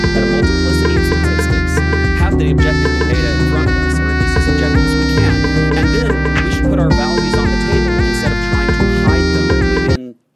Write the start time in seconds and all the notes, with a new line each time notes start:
Already playing: G1 A#2 G3 A#3 F4 G4 A5
0.04 kick, cross-stick, high conga, shaker
0.14 G3 A#3 F4 A4, low conga, shaker
0.31 high conga, shaker
0.41 D#2 C3 F3 G3 C4 D#4 F#4 A#4, kick, shaker
0.50 G4
0.58 shaker
0.69 high conga, shaker
0.85 C4 F4 G4, cross-stick, shaker
0.96 G4, kick, shaker
1.12 cross-stick, high conga, shaker
1.23 C4 F4 G4, high conga, low conga, shaker
1.39 cross-stick, shaker
1.50 F4, kick, low conga, shaker
1.66 shaker
1.77 G4, cross-stick, high conga, shaker
1.93 cross-stick, shaker
2.04 kick, shaker
2.20 kick, high conga, shaker
2.31 D2 C3 D#3 F#3 C4 D4 F#4, low conga, shaker
2.47 high conga, shaker
2.58 A4, kick, shaker
2.74 shaker
2.85 cross-stick, high conga, shaker
3.01 C4 D#4 F#4, cross-stick, shaker
3.12 F#4, kick, shaker
3.28 high conga, shaker
3.39 C4 D#4 F#4, high conga, low conga, shaker
3.55 F4, shaker
3.66 F#4, kick, low conga, shaker
3.82 shaker
3.93 F#4, high conga, shaker
4.09 shaker
4.20 kick, shaker
4.36 kick, cross-stick, high conga, shaker
4.47 D#3 C4 D4 A4, low conga, shaker
4.63 high conga, shaker
4.74 C2 D3 D#3 A#3 C4 D4 A#4, kick, shaker
4.80 D#3
4.91 shaker
5.01 high conga, shaker
5.17 D4 D#4 A#4, cross-stick, mid tom, shaker
5.29 G4, kick, shaker
5.44 cross-stick, high conga, shaker
5.55 D4 D#4 A#4, high conga, low conga, shaker
5.71 G4, cross-stick, shaker
5.82 A#4, kick, low conga, shaker
5.98 shaker
6.04 A#4
6.09 G4, cross-stick, high conga, shaker
6.25 cross-stick, shaker
6.37 kick, clap, shaker
6.52 kick, high conga, shaker
6.63 D#3 C4 D4 C5, low conga, shaker
6.80 high conga, shaker
6.90 G1 A#2 G3 A3 A#3 F4 A#4 A5, kick, shaker
6.97 A#3
7.07 shaker
7.17 cross-stick, high conga, shaker
7.33 G1 A#3 F4 A4, cross-stick, shaker
7.45 G4, kick, shaker
7.60 high conga, shaker
7.72 A#1 A#3 F4 A4, high conga, low conga, shaker
7.88 F4, shaker
7.99 G4, kick, low conga, shaker
8.14 shaker
8.26 G1 F4, high conga, shaker
8.41 shaker
8.53 kick, shaker
8.68 kick, cross-stick, high conga, shaker
8.79 A#1 G3 A#3 F4 G4, low conga, shaker
8.96 high conga, shaker
9.06 D#2 C3 F3 G3 C4 D#4 F4 G4 A#4, kick, shaker
9.23 shaker
9.34 high conga, shaker
9.49 C2 F4 G4 C5, cross-stick, shaker
9.61 G4, kick, shaker
9.76 cross-stick, high conga, shaker
9.88 D#2 F4 G4 A#4 C5, high conga, low conga, shaker